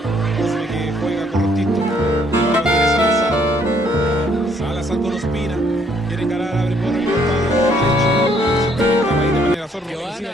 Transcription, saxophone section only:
1.80 A4
1.89 F3 D4 A4 A#4
2.33 A#3 F4 A4 D5
2.53 C4 F4 A4 E5
2.65 D4 A4 A#4 F5
2.98 D4 A4 A#4 E5
3.31 A#3 F4 A4 D5
3.60 A3 D4 F4 B4 C5
3.84 F3 D4 A4 A#4
7.06 F3 A#3 D4 G#4
7.50 G#3 D4 F4 C5
7.70 A#3 E4 G4 C#5
8.27 G#4
8.37 G3 C#4 E4 A4
8.80 G3 C#4 E4 A#4
9.00 F3 C4 D4 G4
9.32 A3 C4 D4 F4

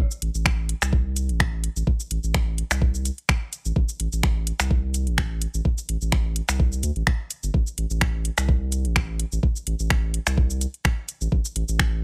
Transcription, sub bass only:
0.22 A1
0.34 A1
0.82 C2
1.29 A1
1.76 A1
2.11 A1
2.23 A1
2.71 C2
3.65 A1
3.76 A1
4.00 A1
4.13 A1
4.60 C2
5.07 A1
5.54 A1
5.89 A1
6.02 A1
6.49 C2
6.83 D2
6.96 A1
7.43 G1
7.54 A1
7.78 A1
7.90 A1
8.38 C2
8.85 A1
9.32 A1
9.67 A1
9.80 A1
10.27 C2
11.21 A1
11.32 A1
11.56 A1
11.68 A1

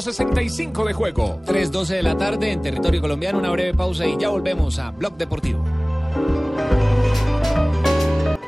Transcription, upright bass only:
0.32 D#2
1.17 D#2
2.02 D#2
2.88 D#2
3.73 D#2
4.58 D#2
5.43 D#2
6.28 D#2
6.71 G#1
7.56 D#2

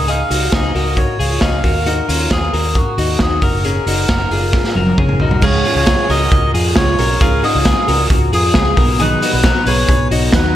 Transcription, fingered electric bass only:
Already playing: C#2
0.30 C#2
0.52 C#2
0.75 C#2
1.20 C#2
1.42 C#2
1.64 D#2
2.09 D#2
2.31 D#2
2.53 D#2
2.98 D#2
3.20 D#2
3.42 F#1
3.86 F#1
4.09 F#1
4.31 F#1
4.76 F#1
4.98 F#1
5.20 B1
5.42 C#2
5.75 C#2
6.09 C#2
6.32 C#2
6.54 F2
6.77 C#2
6.99 B1
7.21 C#2
7.55 C#2
7.88 C#2
8.10 C#2
8.33 F2
8.55 C#2
8.77 B1
9.33 B1
9.66 B1
9.88 B1
10.11 B1
10.33 D#2

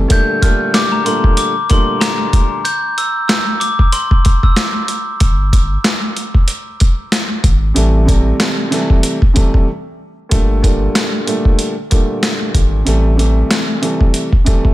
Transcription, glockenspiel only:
0.12 G6
0.42 F6
0.75 D6
0.92 A#5
1.06 C6
1.38 D6
1.71 C6
2.01 A#5
2.65 G6
2.98 E6
3.28 E6
3.60 D6
3.93 C6
4.44 E6

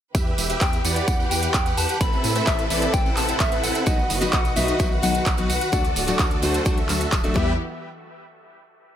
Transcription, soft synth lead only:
0.62 G5
0.85 F#5
1.31 G5
1.77 A5
2.01 B5
2.47 E5
2.70 E5
2.93 G5
3.17 A5
3.41 E5
3.64 F#5
4.33 F#5
4.57 E5
5.03 F#5
5.50 F#5
7.36 E5

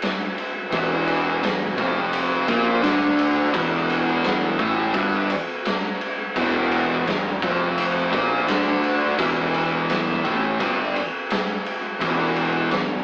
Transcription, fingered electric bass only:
0.73 E1
1.44 E1
1.78 F1
2.48 A#1
2.84 D2
3.54 E1
4.59 A1
4.94 G1
6.36 E1
7.06 E1
7.42 F1
8.13 A#1
8.49 D2
9.19 E1
10.25 A1
10.60 G1
12.01 E1
12.72 E1

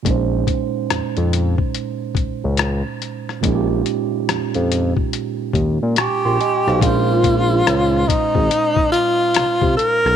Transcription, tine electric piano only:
0.03 A#2 G#3 C#4
0.09 D#4 C5
3.41 A#2 G#3 C#4
3.46 D#4 F4
3.55 G4
5.99 G#5 C#6
6.25 G5 C6
6.40 D#5 G#5
6.68 C5 F5
6.80 A#2 G#3 C#4
6.85 D#4 C5

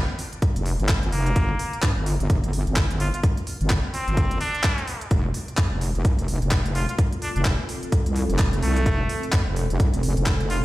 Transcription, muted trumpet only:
1.12 A#3
3.00 F4
3.14 F4
3.94 C4
4.41 D4
6.75 F4
6.89 F4
7.22 D4
7.36 D4
8.62 A3
10.50 F4

